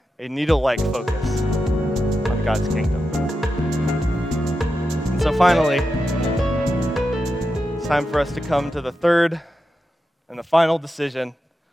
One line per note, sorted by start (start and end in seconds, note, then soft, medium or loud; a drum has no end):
0.49 2.82 C#3 medium
0.49 5.15 G#3 medium
0.49 2.82 A#3 medium
0.49 2.82 F#4 medium
0.49 kick medium
0.49 cabasa soft
0.77 0.89 G#1 medium
0.77 0.89 G#3 medium
0.77 0.89 F#4 medium
0.77 0.90 A#4 medium
0.77 0.90 C#5 medium
0.77 cabasa medium
0.94 cabasa soft
1.08 kick loud
1.08 cross-stick medium
1.08 cabasa soft
1.23 1.59 G#1 medium
1.23 high conga medium
1.23 low conga medium
1.37 cabasa medium
1.50 2.81 G#3 medium
1.50 2.82 F#4 medium
1.50 2.83 A#4 medium
1.50 high conga medium
1.50 cabasa soft
1.55 2.84 C#5 medium
1.67 1.87 D#2 loud
1.67 kick loud
1.67 cabasa soft
1.96 2.16 G#1 medium
1.96 high conga medium
1.96 cabasa medium
2.12 cabasa soft
2.25 2.62 G#1 medium
2.25 kick loud
2.25 cross-stick loud
2.25 cabasa soft
2.55 cabasa medium
2.70 3.06 D#2 loud
2.70 cabasa soft
2.84 5.17 D#3 medium
2.84 5.18 C#4 medium
2.84 5.17 F4 medium
2.84 kick loud
2.84 cabasa soft
3.12 3.24 D#2 medium
3.12 3.24 D#3 medium
3.12 3.24 C#4 medium
3.12 3.25 G#4 medium
3.12 3.25 F5 medium
3.12 cabasa medium
3.29 cross-stick soft
3.29 cabasa soft
3.43 kick loud
3.43 cross-stick loud
3.43 cabasa soft
3.58 3.94 D#2 medium
3.58 high conga medium
3.58 low conga medium
3.72 cabasa medium
3.86 3.97 D#3 medium
3.86 3.98 C#4 medium
3.86 3.98 G#4 medium
3.86 3.98 F5 medium
3.86 high conga medium
3.86 cabasa soft
4.02 4.22 A#1 loud
4.02 kick loud
4.02 cabasa soft
4.31 4.52 D#2 medium
4.31 high conga medium
4.31 cabasa medium
4.47 cabasa soft
4.60 4.97 D#2 medium
4.60 kick loud
4.60 cross-stick loud
4.60 cabasa soft
4.90 cabasa medium
5.05 5.42 B1 medium
5.05 cabasa soft
5.19 7.52 C#3 medium
5.19 7.52 A3 medium
5.19 7.52 B3 medium
5.19 7.53 E4 medium
5.19 5.50 A4 medium
5.19 kick loud
5.19 cabasa soft
5.47 5.59 B1 medium
5.47 5.59 B3 medium
5.47 5.60 A4 medium
5.47 5.60 C#5 medium
5.47 6.38 D#5 loud
5.47 5.60 E5 medium
5.47 cabasa medium
5.64 cabasa soft
5.78 kick loud
5.78 cross-stick loud
5.78 cabasa soft
5.94 6.30 B1 medium
5.94 high conga medium
5.94 low conga medium
6.08 cabasa medium
6.21 7.52 B3 medium
6.21 7.53 A4 medium
6.21 7.53 C#5 medium
6.21 high conga medium
6.21 cabasa soft
6.25 7.54 E5 medium
6.37 6.58 F#1 loud
6.37 6.96 C#5 loud
6.37 kick loud
6.37 cabasa soft
6.66 6.87 B1 loud
6.66 high conga medium
6.66 cabasa medium
6.82 cabasa soft
6.96 7.33 B1 medium
6.96 7.12 B4 medium
6.96 kick loud
6.96 cross-stick loud
6.96 cabasa soft
7.13 7.55 A4 medium
7.26 cabasa medium
7.41 7.77 A#1 medium
7.41 cabasa soft
7.55 9.88 C3 medium
7.55 9.88 G#3 medium
7.55 9.88 A#3 medium
7.55 9.88 D#4 medium
7.55 9.57 G#4 medium
7.55 kick loud
7.55 cabasa soft
7.83 7.95 A#1 medium
7.83 7.95 A#3 medium
7.83 7.95 G#4 medium
7.83 7.95 C5 medium
7.83 7.96 D#5 medium
7.83 cabasa medium
8.00 cross-stick soft
8.00 cabasa soft
8.14 kick loud
8.14 cross-stick loud
8.14 cabasa soft
8.29 8.65 A#1 medium
8.29 high conga medium
8.29 low conga medium
8.43 cabasa medium
8.57 8.68 A#3 medium
8.57 8.68 G#4 medium
8.57 8.69 C5 medium
8.57 8.69 D#5 medium
8.57 high conga medium
8.57 cabasa soft
8.72 8.93 F2 loud
8.72 kick loud
8.72 cabasa soft
9.01 9.22 A#1 loud
9.01 9.42 A#3 medium
9.01 9.43 G#4 medium
9.01 9.43 C5 medium
9.01 9.44 D#5 loud
9.01 high conga medium
9.01 cabasa medium
9.17 cabasa soft
9.31 9.68 A#1 medium
9.31 kick loud
9.31 cross-stick loud
9.31 cabasa soft
9.46 9.88 A#3 loud
9.46 9.88 G#4 medium
9.46 9.89 C5 medium
9.46 9.89 D#5 loud
9.61 cabasa medium
9.76 9.85 G#1 medium
9.76 cabasa soft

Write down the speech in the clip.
a needle like focus on God's kingdom. And so finally, it's time for us to come to the third and the final decision